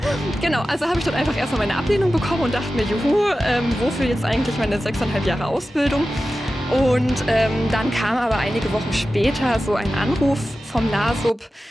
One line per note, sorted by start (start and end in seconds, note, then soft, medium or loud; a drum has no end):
0.02 0.31 G1 loud
0.02 0.32 G2 medium
0.02 0.33 D3 loud
0.02 0.33 G3 loud
0.02 kick loud
0.02 crash medium
0.33 0.62 D1 medium
0.33 0.58 D2 medium
0.33 0.58 A2 medium
0.33 kick loud
0.64 crash medium
0.94 1.23 D1 loud
0.94 1.25 D2 loud
0.94 1.25 A2 loud
0.94 1.25 D3 loud
0.94 kick loud
1.26 1.54 D1 loud
1.26 1.56 D2 loud
1.26 1.56 A2 loud
1.26 1.57 D3 loud
1.26 kick loud
1.26 crash medium
1.56 1.85 F1 medium
1.56 1.86 F2 medium
1.56 1.87 C3 loud
1.56 1.87 F3 loud
1.56 kick loud
1.87 2.15 D1 medium
1.87 2.12 D2 medium
1.87 2.12 A2 medium
1.87 kick loud
1.87 crash medium
2.17 2.75 G1 loud
2.17 2.79 G2 medium
2.17 2.79 D3 medium
2.17 2.79 G3 loud
2.17 kick loud
2.48 crash medium
2.79 3.08 A#1 loud
2.79 3.09 A#2 medium
2.79 3.09 F3 medium
2.79 3.10 A#3 loud
2.79 kick loud
3.09 crash medium
3.40 3.69 D1 medium
3.40 3.70 D2 medium
3.40 3.71 A2 loud
3.40 3.71 D3 loud
3.40 kick loud
3.71 4.00 F1 medium
3.71 4.01 F2 loud
3.71 4.02 C3 loud
3.71 4.02 F3 loud
3.71 kick loud
3.71 snare loud
3.71 crash medium
4.02 4.31 D1 medium
4.02 4.27 D2 medium
4.02 4.27 A2 medium
4.02 kick medium
4.33 4.61 D1 loud
4.33 4.62 D2 loud
4.33 4.63 A2 loud
4.33 4.63 D3 loud
4.33 kick loud
4.33 crash medium
4.64 4.92 D1 medium
4.64 4.88 D2 medium
4.64 4.88 A2 medium
4.64 kick medium
4.94 5.23 G1 loud
4.94 5.24 G2 medium
4.94 5.24 D3 loud
4.94 5.25 G3 loud
4.94 kick loud
4.94 crash medium
5.25 5.53 D1 medium
5.25 5.49 D2 medium
5.25 5.49 A2 medium
5.25 kick loud
5.57 crash medium
5.87 6.15 D1 medium
5.87 6.16 D2 medium
5.87 6.17 A2 loud
5.87 6.17 D3 loud
5.87 kick loud
6.17 6.46 D1 medium
6.17 6.47 D2 loud
6.17 6.47 A2 loud
6.17 6.47 D3 loud
6.17 kick loud
6.17 crash medium
6.48 6.76 F1 medium
6.48 6.78 F2 medium
6.48 6.78 C3 loud
6.48 6.78 F3 loud
6.48 kick loud
6.79 7.07 D1 medium
6.79 7.03 D2 medium
6.79 7.03 A2 medium
6.79 kick medium
6.79 crash medium
7.09 7.66 G1 loud
7.09 7.70 G2 medium
7.09 7.70 D3 medium
7.09 7.71 G3 medium
7.09 kick loud
7.40 crash medium
7.70 7.99 A#1 loud
7.70 8.01 A#2 medium
7.70 8.01 F3 medium
7.70 8.01 A#3 medium
7.70 kick loud
8.00 crash medium
8.31 8.60 D1 medium
8.31 8.61 D2 medium
8.31 8.62 A2 loud
8.31 8.62 D3 loud
8.31 kick loud
8.62 8.91 F1 loud
8.62 8.92 F2 medium
8.62 8.93 C3 loud
8.62 8.93 F3 loud
8.62 kick loud
8.62 snare loud
8.62 crash medium
8.93 9.21 D1 medium
8.93 9.18 D2 medium
8.93 9.18 A2 medium
8.93 kick medium
9.24 9.52 D1 loud
9.24 9.54 D2 loud
9.24 9.54 A2 loud
9.24 9.54 D3 loud
9.24 kick loud
9.24 crash medium
9.55 9.83 D1 medium
9.55 9.79 D2 medium
9.55 9.80 A2 medium
9.55 kick loud
9.85 10.14 G1 loud
9.85 10.15 G2 loud
9.85 10.15 D3 loud
9.85 10.15 G3 loud
9.85 kick loud
9.85 crash medium
10.16 10.44 D1 medium
10.16 10.40 D2 medium
10.16 10.41 A2 medium
10.16 kick loud
10.46 crash medium
10.77 11.06 D1 loud
10.77 11.07 D2 loud
10.77 11.07 A2 loud
10.77 11.07 D3 loud
10.77 kick loud
11.08 11.30 D1 loud
11.08 11.30 D2 medium
11.08 11.30 A2 loud
11.08 11.30 D3 loud
11.08 kick loud
11.08 crash medium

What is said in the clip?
genau, also habe ich dort einfach erstmal meine Ablehnung bekommen und dachte mir, juhu, ähm, wofür jetzt eigentlich meine sechseinhalb Jahre Ausbildung? Und ähm, dann kam aber einige Wochen später so ein Anruf vom LASUB,